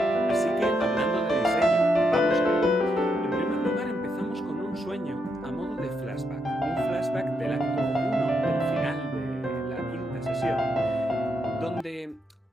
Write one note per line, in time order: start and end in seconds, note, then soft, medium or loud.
0.00 0.61 G3 medium
0.00 0.31 F4 soft
0.00 0.24 G4 soft
0.00 0.30 D5 medium
0.00 0.30 E5 medium
0.15 0.41 B3 soft
0.30 0.57 F4 soft
0.30 0.63 D5 medium
0.48 0.64 G4 soft
0.62 0.97 A3 medium
0.62 0.79 C5 medium
0.81 1.07 E4 soft
0.81 0.97 D5 medium
0.97 1.23 A3 soft
0.97 1.29 C5 medium
1.14 1.39 E4 soft
1.30 1.56 A3 medium
1.30 1.45 D5 medium
1.45 1.62 E4 medium
1.45 1.61 F5 medium
1.62 2.58 F3 medium
1.62 1.94 E5 loud
1.81 2.06 D4 soft
1.95 2.22 F4 soft
1.95 2.11 D5 medium
2.13 2.39 A3 soft
2.13 2.29 B4 medium
2.31 2.56 D4 soft
2.31 2.46 C5 medium
2.45 2.62 F4 soft
2.45 2.62 A4 medium
2.62 3.64 F#3 medium
2.62 2.79 B4 medium
2.80 3.07 C4 soft
2.80 2.96 G4 medium
2.97 3.24 D4 soft
2.97 3.31 A4 medium
3.15 3.42 A3 soft
3.32 3.60 C4 soft
3.32 3.66 C5 medium
3.49 3.66 D4 soft
3.65 4.19 G3 soft
3.65 4.72 B4 medium
3.84 4.13 B3 soft
4.03 4.31 D4 soft
4.21 4.48 G3 soft
4.37 4.65 B3 soft
4.56 4.83 D4 soft
4.72 5.23 G3 soft
4.91 5.18 B3 soft
5.08 5.36 D4 soft
5.24 5.53 G3 soft
5.43 5.71 B3 soft
5.61 5.78 D4 soft
5.78 6.05 C3 soft
5.78 6.75 C4 soft
5.78 6.45 C5 soft
6.11 6.38 D3 soft
6.45 6.72 C3 soft
6.45 6.62 G5 medium
6.62 6.78 F5 medium
6.77 7.05 B2 soft
6.77 7.74 D4 soft
6.77 7.44 E5 medium
7.13 7.39 C3 soft
7.44 7.72 D3 soft
7.44 7.61 D5 medium
7.61 7.78 F5 medium
7.78 8.05 C3 soft
7.78 9.74 C4 soft
7.78 7.94 E5 medium
7.95 8.12 F5 medium
8.13 8.39 D3 soft
8.13 8.28 E5 medium
8.28 8.45 D5 medium
8.43 8.71 E3 soft
8.43 8.60 C5 medium
8.60 8.77 E5 medium
8.76 9.04 D3 soft
8.76 9.43 D5 medium
9.12 9.38 C3 soft
9.44 9.71 B2 soft
9.44 9.76 C5 medium
9.77 10.05 A#2 soft
9.77 10.73 C4 soft
9.77 10.27 C5 medium
10.10 10.37 C3 soft
10.26 10.43 E5 medium
10.42 10.70 A#2 soft
10.42 10.60 G5 medium
10.58 10.76 F5 medium
10.76 11.04 A2 soft
10.76 11.74 C4 soft
10.76 11.10 E5 medium
11.10 11.38 B2 soft
11.10 11.43 F5 soft
11.44 11.72 A2 soft
11.44 11.79 F5 medium
11.77 11.80 G5 soft